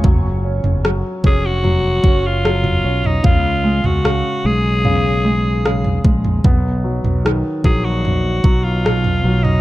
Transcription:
<<
  \new Staff \with { instrumentName = "Alto saxophone" } { \time 4/4 \key fis \major \tempo 4 = 75 r4. gis'16 fis'4 eis'4 dis'16 | eis'8. fis'8. gis'2 r8 | r4. gis'16 fis'4 eis'4 dis'16 | }
  \new Staff \with { instrumentName = "Grand piano" } { \clef bass \time 4/4 \key fis \major fis8 cis'8 fis8 cis'8 fis8 cis'8 fis8 cis'8 | cis8 gis8 cis8 gis8 cis8 gis8 cis8 gis8 | b8 fis8 dis8 fis4 fis8 b,8 fis8 | }
  \new Staff \with { instrumentName = "Fretless electric bass" } { \clef bass \time 4/4 \key fis \major fis,,8. fis,,8 r16 eis,,4 fis,,4 b,,8 | cis,8. cis,8 r16 b,,2 ais,,8 | b,,8. b,,8 r16 ais,,4 b,,4 b,,8 | }
  \new DrumStaff \with { instrumentName = "Drums" } \drummode { \time 4/4 <bd tomfh>8. tomfh16 ss8 bd8 tomfh8 bd8 ss16 tomfh8 tomfh16 | <bd tomfh>8. tomfh16 ss4 tomfh4 ss16 tomfh16 bd16 tomfh16 | <bd tomfh>8. tomfh16 ss8 bd8 tomfh8 bd8 ss16 tomfh8 tomfh16 | }
>>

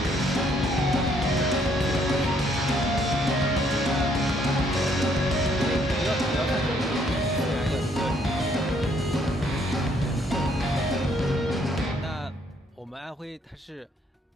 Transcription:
<<
  \new Staff \with { instrumentName = "Lead electric guitar" } { \time 4/4 \key ges \lydian \tempo 4 = 205 r4 aes''4 ges''4. f''8 | ees''4 des''2~ des''8 bes''8 | aes''4 f''4 f''4 ees''4 | des''4 f''4 aes''4. r8 |
des''8 des''4. ees''8 des''4~ des''16 des''16 | c''2. r4 | ees''4 ces''8 aes'8 aes'8 r8 bes''8 aes''8 | f''8 ees''8 c''8 bes'8 aes'4 r4 |
r2. bes''8 aes''8 | f''8 ees''8 c''8 bes'8 bes'4 r4 | r1 | }
  \new Staff \with { instrumentName = "Distorted electric guitar" } { \clef bass \time 4/4 \key ges \lydian <ges, des ges>2.~ <ges, des ges>8 <ges, des ges>8 | <ges, des ges>2.~ <ges, des ges>8 <ges, des ges>8 | <des aes des'>2.~ <des aes des'>8 <des aes des'>8 | <des aes des'>2.~ <des aes des'>8 <ges, des ges>8~ |
<ges, des ges>2. <ges, des ges>8 r8 | <aes, ees aes>2.~ <aes, ees aes>8 <aes, ees aes>8 | <aes, ees aes>4 <aes, ees>8 r8 <aes, ees>8 r8 <aes, ees>8 r8 | <aes, ees aes>4 <aes, ees>8 r8 <aes, ees>8 r8 <aes, ees>8 r8 |
<ges, des ges>4 <ges, des>8 r8 <ges, des>8 r8 <ges, des>8 r8 | <ges, des ges>4 <ges, des>8 r8 <ges, des>8 r8 <ges, des>8 r8 | <aes, ees aes>8 r2. r8 | }
  \new Staff \with { instrumentName = "Distorted electric guitar" } { \clef bass \time 4/4 \key ges \lydian <ges, des ges>2~ <ges, des ges>8 <ges, des ges>8 <ges, des ges>4 | <ges, des ges>2~ <ges, des ges>8 <ges, des ges>8 <ges, des ges>4 | <des aes des'>2~ <des aes des'>8 <des aes des'>8 <des aes des'>4 | <des aes des'>2~ <des aes des'>8 <des aes des'>8 <des aes des'>8 <ges, des ges>8~ |
<ges, des ges>2 <ges, des ges>8 <ges, des ges>4 r8 | <aes, ees aes>2~ <aes, ees aes>8 <aes, ees aes>8 <aes, ees aes>4 | <aes, ees aes>4 <aes, ees>8 r8 <aes, ees>8 r8 <aes, ees>8 r8 | <aes, ees aes>4 <aes, ees>8 r8 <aes, ees>8 r8 <aes, ees>8 r8 |
<ges, des ges>4 <ges, des>8 r8 <ges, des>8 r8 <ges, des>8 r8 | <ges, des ges>4 <ges, des>8 r8 <ges, des>8 r8 <ges, des>8 r8 | <aes, ees aes>8 r2. r8 | }
  \new Staff \with { instrumentName = "Distorted electric guitar" } { \clef bass \time 4/4 \key ges \lydian <ges, des ges>2.~ <ges, des ges>8 <ges, des ges>8 | <ges, des ges>2.~ <ges, des ges>8 <ges, des ges>8 | <des aes des'>2.~ <des aes des'>8 <des aes des'>8 | <des aes des'>2.~ <des aes des'>8 <ges, des ges>8~ |
<ges, des ges>2. <ges, des ges>8 r8 | <aes, ees aes>2.~ <aes, ees aes>8 <aes, ees aes>8 | r1 | r1 |
r1 | r1 | r1 | }
  \new Staff \with { instrumentName = "Picked electric bass" } { \clef bass \time 4/4 \key ges \lydian ges,,8 ges,,8 ges,,8 ges,,8 ges,,8 ges,,8 ges,,8 ges,,8 | ges,,8 des,8 ges,,8 ges,,8 ges,,8 ges,,8 ges,,8 ges,,8 | des,8 des,8 des,8 des,8 des,8 des,8 des,8 des,8 | des,8 aes,8 des,8 des,8 des,8 des,8 des,8 ges,,8 |
ges,,8 ges,,8 ges,,8 ges,,8 ges,,8 ges,,8 ges,,8 ges,,8 | aes,,8 ees,8 aes,,8 aes,,8 aes,,8 aes,,8 aes,,8 aes,,8 | aes,,8 aes,,8 aes,,8 des,8 aes,,8 aes,,8 aes,,8 aes,,8 | aes,,8 aes,,8 aes,,8 aes,,8 aes,,8 ges,,8 aes,,8 aes,,8 |
ges,,8 ges,,8 ges,,8 bes,,8 ges,,8 ges,,8 ges,,8 ges,,8 | ges,,8 ges,,8 ges,,8 ges,,8 ges,,8 ees,8 ges,,8 ges,,8 | aes,,8 r2. r8 | }
  \new DrumStaff \with { instrumentName = "Drums" } \drummode { \time 4/4 <cymc bd>8 cymc8 <cymc sn>8 <cymc bd>8 <cymc bd>8 <cymc bd>8 <cymc sn>8 <cymc bd>8 | <cymc bd>8 cymc8 <cymc sn>8 <cymc bd>8 <cymc bd>8 <cymc bd>8 <cymc sn>8 <cymc bd>8 | <cymc bd>8 cymc8 <cymc sn>8 <cymc bd>8 <cymc bd>8 <cymc bd>8 <cymc sn>8 <cymc bd>8 | <cymc bd>8 cymc8 <cymc sn>8 <cymc bd>8 <cymc bd>8 <cymc bd>8 <cymc sn>8 <cymc bd>8 |
cymc8 cymc8 <cymc sn>8 <cymc bd>8 <cymc bd>8 <cymc bd>8 <cymc sn>8 <cymc bd>8 | <cymc bd>8 cymc8 <cymc sn>8 <cymc bd>8 <bd sn>4 sn8 sn8 | <hho bd>8 hho8 <hho sn>8 <hho bd>8 <hho bd>8 hho8 <hho sn>8 <hho bd>8 | <hho bd>8 hho8 <hho sn>8 <hho bd>8 <hho bd>8 hho8 <hho sn>8 <hho bd>8 |
<hho bd>8 hho8 <hho sn>8 <hho bd>8 <hho bd>8 hho8 <hho sn>8 <hho bd>8 | <hho bd>8 hho8 <hho sn>8 <hho bd>8 <bd sn>4 sn8 sn8 | <cymc bd>4 r4 r4 r4 | }
>>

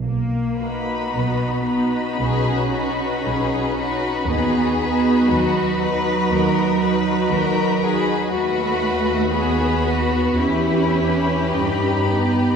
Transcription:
<<
  \new Staff \with { instrumentName = "Violin section" } { \time 4/4 \key b \major \tempo 4 = 58 r8 <b' b''>4 <b' b''>4 <b' b''>4 <b' b''>8 | <b' b''>8 <b' b''>4 <b' b''>4 <b' b''>4 <b' b''>8 | <b' b''>4 <b' b''>4 <b' b''>2 | }
  \new Staff \with { instrumentName = "Violin section" } { \time 4/4 \key b \major r2 gis'8 fis'8 gis'8 fis'8 | gis'4 fis'8 b'8 ais'8 b'8 ais'8 gis'8 | fis'4 gis'8 fis'8 e'4 g'8 g'8 | }
  \new Staff \with { instrumentName = "Viola section" } { \time 4/4 \key b \major << { r8 fis'4 fis'4 fis'4 fis'8 | fis'8 fis'4 fis'4 fis'4 fis'8 | fis'4 fis'4 g'2 | } \\ { r8 dis'4 dis'4 dis'4 dis'8 | dis'8 dis'4 dis'4 dis'4 dis'8 | fis'4 fis'4 e'4 dis'4 | } >> }
  \new Staff \with { instrumentName = "Cello section" } { \time 4/4 \key b \major ais4 b4 cis'2 | b4 fis2. | a4 b4 cis'4. b8 | }
  \new Staff \with { instrumentName = "Double bass section" } { \clef bass \time 4/4 \key b \major b,,4 b,,4 b,,4 b,,4 | dis,4 dis,4 dis,4 dis,4 | dis,2 e,4 g,4 | }
>>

